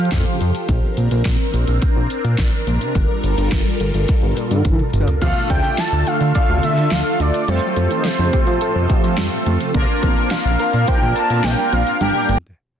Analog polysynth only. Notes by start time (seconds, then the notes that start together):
5.22 A3 D4 F4 A4
7.48 A3 C4 F4 A4
9.75 A#3 D4 F4 A#4
12.01 A#3 D4 G4 A#4